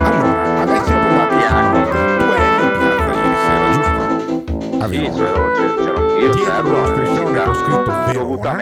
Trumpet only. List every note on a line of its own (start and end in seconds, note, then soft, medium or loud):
0.00 0.23 B4 medium
0.21 0.65 A4 medium
0.66 0.82 G4 medium
0.81 0.87 B4 medium
0.86 1.31 A4 loud
1.30 1.48 G4 medium
1.49 1.74 G4 medium
1.73 1.86 A4 medium
1.86 1.92 D#5 medium
1.91 2.20 C5 medium
2.18 2.39 B4 loud
2.38 2.60 A4 loud
2.58 2.78 B4 medium
2.79 3.00 B4 loud
2.98 3.09 A4 medium
3.08 3.16 G4 medium
3.15 4.28 A4 loud